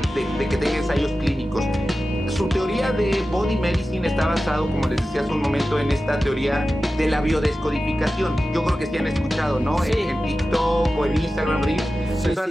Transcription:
<<
  \new Staff \with { instrumentName = "Synth texture" } { \time 4/4 \key gis \dorian \tempo 4 = 97 r1 | r1 | r1 | r1 |
r4 gis''2~ gis''16 r8. | }
  \new Staff \with { instrumentName = "Clean electric guitar" } { \time 4/4 \key gis \dorian eis'8 dis'8 eis'8 dis'4 cis'8 dis'4 | eis'8 dis'8 eis'8 dis'4 cis'8 dis'4 | eis'8 dis'8 eis'8 dis'4 cis'8 dis'4 | eis'8 dis'8 eis'8 dis'4 cis'8 dis'4 |
eis'8 dis'8 eis'8 dis'4 cis'8 dis'4 | }
  \new Staff \with { instrumentName = "Tonewheel organ" } { \time 4/4 \key gis \dorian << { <fis b'>1~ | <fis b'>1 | ais1~ | ais1 |
<fis b'>1 | } \\ { <gis dis'>1~ | <gis dis'>1~ | <gis dis'>1~ | <gis dis'>1~ |
<gis dis'>1 | } >> }
  \new Staff \with { instrumentName = "Analog synth bass" } { \clef bass \time 4/4 \key gis \dorian gis,,8. gis,,8. gis,,4 gis,,8 ais,,8 fis,,8 | gis,,8. ais,,8. b,,4 gis,,4 fis,,8 | gis,,8. gis,,8. gis,,4 gis,,8 ais,,8 fis,,8 | gis,,8. ais,,8. ais,,4 gis,,4 fis,,8 |
gis,,8. gis,,8. gis,,4 gis,,8 ais,,8 fis,,8 | }
  \new DrumStaff \with { instrumentName = "Drums" } \drummode { \time 4/4 <cymc bd tomfh>8. tomfh16 sn8 bd8 <bd tomfh>8. tomfh16 sn8. tomfh16 | <bd tomfh>4 sn4 <bd tomfh>8. tomfh16 sn8. tomfh16 | <bd tomfh>8. tomfh16 sn8 bd8 <bd tomfh>8. tomfh16 sn8. tomfh16 | <bd tomfh>4 sn8 bd8 <bd tomfh>8. tomfh16 sn8. tomfh16 |
<bd tomfh>8. tomfh16 sn8 bd8 <bd tomfh>8. tomfh16 sn8. tomfh16 | }
>>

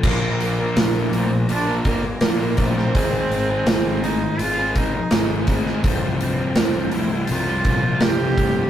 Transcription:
<<
  \new Staff \with { instrumentName = "Tonewheel organ" } { \time 4/4 \key bes \lydian \tempo 4 = 83 << { bes''1 | c'''1~ | c'''1 | } \\ { <g' d''>1 | <aes' ees''>1 | <g' g''>1 | } >> }
  \new Staff \with { instrumentName = "Cello" } { \time 4/4 \key bes \lydian bes8 bes4 c'8 d'8 bes8 bes8 c'8~ | c'4. ees'8 f'8 ees'4 r8 | c'8 c'4 e'8 f'4 g'4 | }
  \new Staff \with { instrumentName = "Distorted electric guitar" } { \time 4/4 \key bes \lydian <bes, f bes d' f' bes'>8. <bes d' f' bes'>16 <bes, f bes d' f' bes'>8 <bes d' f' bes'>8 <bes d' f' bes'>16 <bes d' f' bes'>16 <bes d' f' bes'>8 <bes, f bes d' f' bes'>8 <bes d' f' bes'>8 | <aes, ees aes c' ees' aes'>8. <aes c' ees' aes'>16 <aes, ees aes c' ees' aes'>8 <aes c' ees' aes'>8 <aes c' ees' aes'>16 <aes c' ees' aes'>16 <aes c' ees' aes'>8 <aes, ees aes c' ees' aes'>8 <aes c' ees' aes'>8 | <c, g, c f>8. <g, c f>16 <c, g, c f>8 <c, g, c f>8 <c, g, c f>16 <g, c f>16 <c, g, c f>8 <c, g, c f>8 <c, g, c f>8 | }
  \new Staff \with { instrumentName = "Overdriven electric guitar" } { \time 4/4 \key bes \lydian <bes, f bes d' f' bes'>8 <bes d' f' bes'>8 <bes, f bes d' f' bes'>8 <bes d' f' bes'>8. <bes d' f' bes'>16 <bes d' f' bes'>8 <bes, f bes d' f' bes'>8 <bes d' f' bes'>16 <bes d' f' bes'>16 | <aes, ees aes c' ees' aes'>8 <aes c' ees' aes'>8 <aes, ees aes c' ees' aes'>8 <aes c' ees' aes'>8. <aes c' ees' aes'>16 <aes c' ees' aes'>8 <aes, ees aes c' ees' aes'>8 <aes c' ees' aes'>16 <aes c' ees' aes'>16 | <c, g, c f>8 <c, g, c f>8 <c, g, c f>8 <c, g, c f>8. <g, c f>16 <c, g, c f>8 <c, g, c f>8 <c, g, c f>16 <g, c f>16 | }
  \new Staff \with { instrumentName = "Picked electric bass" } { \clef bass \time 4/4 \key bes \lydian bes,,4 bes,,8 bes,,8 bes,,8 g,,8 bes,,8 bes,,8 | aes,,8 aes,,8 aes,,4 aes,,4 aes,,4 | c,,4 c,,8 c,,8 c,8 bes,,8 c,,8 c,,8 | }
  \new DrumStaff \with { instrumentName = "Drums" } \drummode { \time 4/4 <cymc bd>8 hho8 <hho sn>8 hho8 hho8 <hho bd>8 <hho sn>8 <hho bd>16 sn16 | <hho bd>8 hho8 <hho sn>8 hho8 hho8 <hho bd>8 <hho sn>8 <hho bd>16 sn16 | <hho bd>8 hho8 <hho sn>8 hho8 hho8 <hho bd>8 <hho sn>8 <hho bd>8 | }
>>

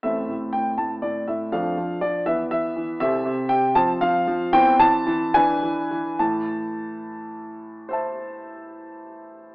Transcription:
<<
  \new Staff \with { instrumentName = "Grand piano" } { \time 6/8 \key a \minor \tempo 4. = 77 << { e''4 g''8 a''8 d''8 e''8 | f''4 d''8 e''8 e''4 | e''4 g''8 a''8 f''4 | g''8 a''4 gis''4. |
a''2.~ | a''2. | } \\ { <c' a'>2. | <d' a'>4. <b b'>4. | <c' a'>4. <c' c''>4. | <c' c''>4. <d' b'>4. |
r2. | <c'' e'' a''>2. | } >> }
  \new Staff \with { instrumentName = "Grand piano" } { \clef bass \time 6/8 \key a \minor <a,, a,>8 a,8 a,8 a,8 a,8 a,8 | <f, f>8 f8 f8 e8 e8 e8 | <c, c>8 c8 c8 f8 f8 f8 | <e, e>8 e8 e8 e8 e8 e8 |
<a, e>2.~ | <a, e>2. | }
>>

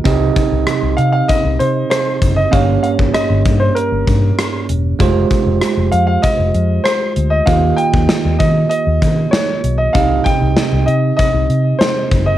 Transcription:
<<
  \new Staff \with { instrumentName = "Grand piano" } { \time 4/4 \key c \phrygian \tempo 4 = 97 r4. f''16 f''16 ees''8 c''8 c''8. ees''16 | f''8 f''8 ees''8. c''16 bes'4. r8 | r4. f''16 f''16 ees''4 c''8. ees''16 | f''8 g''4 ees''8 ees''4 des''8. ees''16 |
f''8 g''4 ees''8 ees''4 c''8. ees''16 | }
  \new Staff \with { instrumentName = "Tine electric piano" } { \time 4/4 \key c \phrygian <c' ees' g' ees''>1 | <bes des' g' des''>1 | <aes f' g' c''>1 | <bes f' g' ees''>1 |
<c' ees' g' ees''>1 | }
  \new Staff \with { instrumentName = "Tine electric piano" } { \clef bass \time 4/4 \key c \phrygian c4. r2 r8 | g,4. r2 r8 | r1 | ees4. r2 r8 |
c4. r2 r8 | }
  \new Staff \with { instrumentName = "Fingered electric bass" } { \clef bass \time 4/4 \key c \phrygian c,8 r16 c,16 r16 c,16 c8 r16 c,16 c8 r8 ges,,8 | g,,8 r16 g,,16 r16 g,,16 g,8 r16 g,,16 g,8 r8 e,,8 | f,,8 r16 f,,16 r16 f,,16 f,8 r16 f,,16 f,8 r8 d,8 | ees,8 r16 ees,16 r16 ees,16 ees8 r16 ees,16 ees8 r8 b,,8 |
c,8 r16 c,16 r16 c,16 c8 r16 c,16 c8 r8 ges,,8 | }
  \new DrumStaff \with { instrumentName = "Drums" } \drummode { \time 4/4 <hh bd>8 <hh bd>8 <hh ss>8 hh8 <hh bd>8 hh8 <hh ss>8 <hh bd>8 | <hh bd>8 hh16 bd16 <hh ss>8 <hh bd>8 hh8 <hh bd>8 <hh ss>8 hh8 | <hh bd>8 <hh bd>8 <hh ss>8 hh8 <hh bd>8 hh8 <hh ss>8 hh8 | <hh bd>8 hh16 bd16 <hh sn>8 <hh bd>8 hh8 <hh bd>8 <hh sn>8 hh8 |
<hh bd>8 <hh bd>8 <hh sn>8 hh8 <hh bd>8 hh8 <hh sn>8 <hh bd>8 | }
>>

